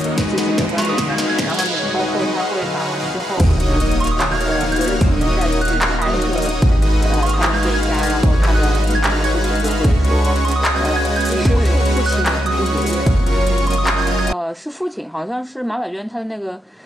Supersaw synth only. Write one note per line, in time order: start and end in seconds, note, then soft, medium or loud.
0.00 0.16 A#3 medium
0.00 0.16 D#4 medium
0.00 0.16 F#4 medium
0.00 0.16 C#5 medium
0.00 0.16 D#5 medium
0.18 0.29 F#4 medium
0.38 0.56 G#3 medium
0.38 0.56 D#4 medium
0.38 0.56 F#4 medium
0.38 0.56 B4 medium
0.38 0.56 D#5 medium
0.58 0.76 G#3 medium
0.58 0.76 D#4 medium
0.58 0.76 F#4 medium
0.58 0.76 B4 medium
0.58 0.76 D#5 medium
0.78 1.16 G#3 medium
0.78 1.16 D#4 medium
0.78 1.16 F#4 medium
0.78 1.16 B4 medium
0.78 1.16 F5 loud
1.18 1.67 G#3 loud
1.18 1.67 D#4 medium
1.18 1.67 F#4 medium
1.18 1.67 B4 medium
1.18 1.67 F5 loud
1.70 1.78 G#3 medium
1.70 1.78 D#4 medium
1.70 1.78 F#4 medium
1.70 1.78 B4 medium
1.70 1.78 F5 medium
1.79 1.97 G#3 medium
1.79 1.97 D#4 medium
1.79 1.97 F#4 medium
1.79 1.97 B4 medium
1.79 1.97 C#5 medium
1.99 2.17 G#3 medium
1.99 2.17 D#4 medium
1.99 2.17 F#4 medium
1.99 2.17 B4 medium
1.99 2.17 D#5 loud
2.19 2.37 G#3 loud
2.19 2.37 D#4 medium
2.19 2.37 F#4 medium
2.19 2.37 B4 medium
2.19 2.37 D#5 loud
2.39 2.78 G#3 medium
2.39 2.78 D#4 medium
2.39 2.78 F#4 medium
2.39 2.78 B4 medium
2.39 2.78 F5 loud
2.80 2.89 G#3 loud
2.80 2.89 D#4 medium
2.80 2.89 F#4 medium
2.80 2.89 B4 medium
2.80 2.89 C#5 loud
2.91 2.98 G#3 medium
2.91 2.98 D#4 medium
2.91 2.98 F#4 medium
2.91 2.98 B4 medium
2.91 2.98 F#5 medium
3.00 3.11 G#3 loud
3.00 3.11 D#4 medium
3.00 3.11 F#4 medium
3.00 3.11 B4 medium
3.00 3.11 F5 loud
3.20 3.38 G#3 medium
3.20 3.38 D#4 medium
3.20 3.38 F#4 medium
3.20 3.38 B4 medium
3.20 3.38 F5 medium
3.40 3.51 A#3 medium
3.40 3.51 D#4 medium
3.40 3.51 F#4 medium
3.60 3.78 A#3 medium
3.60 3.78 D#4 medium
3.60 3.78 F#4 medium
3.60 3.78 C#5 medium
3.60 3.78 D#5 loud
3.80 3.98 A#3 medium
3.80 3.98 D#4 medium
3.80 3.98 F#4 medium
3.80 3.98 C#5 medium
3.80 3.98 D#5 medium
4.00 4.39 A#3 medium
4.00 4.39 D#4 medium
4.00 4.39 F#4 medium
4.00 4.39 C#5 medium
4.00 4.39 F5 loud
4.41 4.89 A#3 loud
4.41 4.89 D#4 medium
4.41 4.90 F#4 medium
4.41 4.90 C#5 medium
4.41 4.89 F5 loud
4.92 5.00 A#3 medium
4.92 5.00 D#4 medium
4.92 5.00 F#4 medium
4.92 5.00 C#5 medium
4.92 5.00 F5 medium
5.01 5.19 D#4 medium
5.01 5.19 C#5 medium
5.01 5.19 D#5 medium
5.21 5.39 A#3 loud
5.21 5.39 D#4 medium
5.21 5.39 F#4 medium
5.21 5.39 C#5 medium
5.21 5.39 D#5 loud
5.42 5.60 A#3 loud
5.42 5.60 D#4 medium
5.42 5.60 F#4 medium
5.42 5.59 C#5 medium
5.42 5.60 D#5 loud
5.62 6.10 A#3 medium
5.62 6.10 D#4 medium
5.62 6.10 F#4 medium
5.62 6.10 C#5 medium
5.62 6.10 F5 loud
6.13 6.60 A#3 medium
6.13 6.60 D#4 medium
6.13 6.60 F#4 medium
6.13 6.60 C#5 medium
6.13 6.60 D#5 medium
6.62 6.73 G#3 medium
6.62 6.73 D#4 medium
6.62 6.73 F#4 medium
6.62 6.73 B4 medium
6.62 6.73 D#5 medium
6.82 7.00 G#3 medium
6.82 7.00 D#4 medium
6.82 7.00 F#4 medium
6.82 7.00 B4 medium
6.82 7.00 D#5 loud
7.02 7.20 G#3 medium
7.02 7.20 D#4 medium
7.02 7.20 F#4 medium
7.02 7.20 B4 medium
7.02 7.20 D#5 medium
7.22 7.61 G#3 medium
7.22 7.61 D#4 medium
7.22 7.61 F#4 medium
7.22 7.61 B4 medium
7.22 7.61 F5 loud
7.63 8.12 G#3 loud
7.63 8.12 D#4 medium
7.63 8.12 F#4 medium
7.63 8.12 B4 medium
7.63 8.12 F5 loud
8.14 8.22 G#3 medium
8.14 8.22 D#4 medium
8.14 8.22 F#4 medium
8.14 8.22 B4 medium
8.14 8.22 F5 medium
8.23 8.41 G#3 medium
8.23 8.41 D#4 medium
8.23 8.41 F#4 medium
8.23 8.41 C#5 medium
8.43 8.61 G#3 medium
8.43 8.61 D#4 medium
8.43 8.61 F#4 medium
8.43 8.61 B4 medium
8.43 8.61 D#5 loud
8.63 8.81 G#3 loud
8.63 8.81 D#4 medium
8.63 8.81 F#4 medium
8.63 8.81 B4 medium
8.63 8.81 D#5 loud
8.84 9.22 G#3 medium
8.84 9.22 D#4 medium
8.84 9.22 F#4 medium
8.84 9.22 B4 medium
8.84 9.22 F5 loud
9.24 9.33 G#3 medium
9.24 9.33 D#4 medium
9.24 9.33 F#4 medium
9.24 9.33 B4 medium
9.24 9.33 C#5 loud
9.35 9.42 G#3 medium
9.35 9.42 D#4 medium
9.35 9.42 F#4 medium
9.35 9.42 B4 medium
9.35 9.42 F#5 medium
9.44 9.55 G#3 loud
9.44 9.55 D#4 medium
9.44 9.55 F#4 medium
9.44 9.55 B4 medium
9.44 9.55 F5 loud
9.64 9.82 G#3 medium
9.64 9.82 D#4 medium
9.64 9.82 F#4 medium
9.64 9.82 B4 medium
9.64 9.82 F5 medium
9.84 9.96 G#3 medium
9.84 9.96 C#4 medium
9.84 9.96 F#4 medium
9.84 9.96 B4 medium
9.84 9.96 C#5 medium
10.04 10.22 G#3 medium
10.04 10.22 C#4 medium
10.04 10.22 F#4 medium
10.04 10.23 B4 medium
10.04 10.22 C#5 medium
10.24 10.43 G#3 medium
10.24 10.43 C#4 medium
10.24 10.43 F#4 medium
10.24 10.43 B4 medium
10.24 10.43 C#5 medium
10.45 10.83 G#3 loud
10.45 10.83 C#4 medium
10.45 10.83 F#4 medium
10.45 10.83 B4 medium
10.45 10.83 D#5 loud
10.85 11.34 G#3 loud
10.85 11.34 C#4 medium
10.85 11.34 F#4 medium
10.85 11.34 B4 medium
10.85 11.34 D#5 loud
11.36 11.44 G#3 medium
11.36 11.44 C#4 medium
11.36 11.44 F#4 medium
11.36 11.44 B4 medium
11.36 11.44 D#5 medium
11.45 11.63 G#3 medium
11.45 11.63 C#4 medium
11.45 11.63 F#4 medium
11.45 11.63 B4 medium
11.45 11.63 C#5 medium
11.65 11.84 G#3 loud
11.65 11.84 C#4 medium
11.65 11.84 F#4 medium
11.65 11.83 B4 medium
11.65 11.84 C#5 loud
11.86 12.04 G#3 loud
11.86 12.04 C#4 medium
11.86 12.04 F#4 medium
11.86 12.04 B4 medium
11.86 12.04 C#5 loud
12.06 12.55 G#3 medium
12.06 12.55 C#4 medium
12.06 12.55 F#4 medium
12.06 12.55 B4 medium
12.06 12.55 D#5 loud
12.57 13.04 G#3 medium
12.57 13.04 C#4 medium
12.57 13.04 F#4 medium
12.57 13.04 B4 medium
12.57 13.04 C#5 medium
13.06 13.18 F#3 medium
13.06 13.18 C#4 medium
13.06 13.18 F4 medium
13.06 13.18 A#4 medium
13.06 13.18 C#5 medium
13.26 13.45 F#3 medium
13.26 13.44 C#4 medium
13.26 13.45 F4 medium
13.26 13.45 A#4 medium
13.26 13.45 C#5 loud
13.47 13.65 F#3 medium
13.47 13.65 C#4 medium
13.47 13.65 F4 medium
13.47 13.65 A#4 medium
13.47 13.65 C#5 medium
13.67 14.05 F#3 medium
13.67 14.05 C#4 medium
13.67 14.05 F4 medium
13.67 14.05 A#4 medium
13.67 14.05 D#5 loud
14.07 14.33 F#3 loud
14.07 14.33 C#4 medium
14.07 14.33 F4 medium
14.07 14.33 A#4 medium
14.07 14.33 D#5 loud